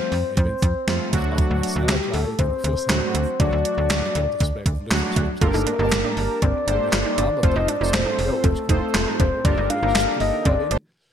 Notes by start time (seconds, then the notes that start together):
Already playing: F3 A3 C4 F4 C5
0.12 F2, open hi-hat
0.37 F2 C5, kick, closed hi-hat
0.62 F2, kick, closed hi-hat
0.88 F2 F3 A3 C4 F4, snare, closed hi-hat
1.13 D2 F#3 A3 D4 F#4, kick, closed hi-hat
1.38 kick, closed hi-hat
1.51 D2
1.63 closed hi-hat
1.76 D2
1.88 D2 G4, snare, clap, closed hi-hat
2.14 D2 A4, open hi-hat
2.39 D2 C5, kick, closed hi-hat
2.64 D2, closed hi-hat
2.89 D2 F#3 A3 D4 F#4, snare, clap, closed hi-hat
3.15 D2, closed hi-hat
3.40 D2 F#3 A3 D4 F#4 D5, kick, closed hi-hat
3.52 D2
3.65 closed hi-hat
3.78 D2
3.90 D2, snare, clap, closed hi-hat
4.15 D2, closed hi-hat
4.40 D2, kick, closed hi-hat
4.66 D2, kick, closed hi-hat
4.91 D2 F#3 A3 D4 F#4, snare, clap, closed hi-hat
5.16 D2, kick, closed hi-hat
5.41 G1 A#3 D4 F4 G4 A4 A#4, kick, closed hi-hat
5.48 A#4
5.54 G1 D#4 A4
5.67 D4 A#4, closed hi-hat
5.79 G1 A#3 D4 D#4 G4 A#4 A5
5.92 G1, snare, clap, closed hi-hat
6.04 D4
6.17 G1, open hi-hat
6.42 G1 C4 D5, kick, closed hi-hat
6.68 G1 A#3 D4 G4 A4 C5, closed hi-hat
6.93 G1 F4 D5, snare, clap, closed hi-hat
7.05 D#4
7.18 G1 D4, closed hi-hat
7.43 F1 A3 C4 F4 A4 C5, kick, closed hi-hat
7.56 F1 D#4 D#5
7.68 D4 D5, closed hi-hat
7.81 F1 A3 C4 D#4 F4 A4 C5
7.93 F1 C5, snare, clap, closed hi-hat
8.06 D4
8.19 F1, open hi-hat
8.44 F1 C4 A4, kick, closed hi-hat
8.69 F1 A3 C4 D#4 F4 A4 C5, kick, closed hi-hat
8.94 F1 F4, snare, clap, closed hi-hat
9.07 D#4
9.20 F1 D4 C5, kick, closed hi-hat
9.45 G1 A#3 D4 F4 G4 A4 A#4 D5, kick, closed hi-hat
9.58 G1 D#4
9.70 D4 F5, closed hi-hat
9.83 G1 A#3 D4 D#4 G4 A4 A#4
9.95 G1, snare, clap, closed hi-hat
10.08 D4
10.20 G1 D#5, open hi-hat
10.45 G1 C4 D5, kick, closed hi-hat
10.71 G1 A#3 D4 G4 A4 C5, closed hi-hat